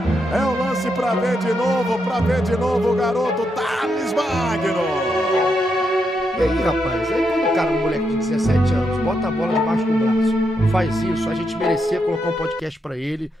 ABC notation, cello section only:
X:1
M:4/4
L:1/8
Q:1/4=57
K:E
V:1 name="Cello section"
G, _G,4- G, z D | E F3 E3 A, | B, A,4- A, z2 |]